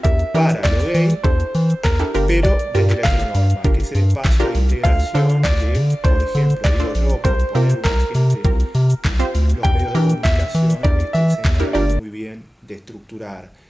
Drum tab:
HH |xxoxxxoxxxoxxxox|xxoxxxoxxxoxxxox|xxoxxxoxxxoxxxox|xxoxxxoxxxoxxxox|
SH |xxxxxxxxxxxxxxxx|xxxxxxxxxxxxxxxx|xxxxxxxxxxxxxxxx|xxxxxxxxxxxxxxxx|
CP |----x-------x---|---xx-------x---|----x-------x---|----x-------x---|
SD |----o-------o---|----o-------o---|----o-------o---|----o-------o---|
BD |o---o---o---o---|o---o---o---o---|o---o---o---o---|o---o---o---o---|

HH |xxoxxxoxxxoxxxox|
SH |xxxxxxxxxxxxxxxx|
CP |----x-------x---|
SD |----o-------o---|
BD |o---o---o---o---|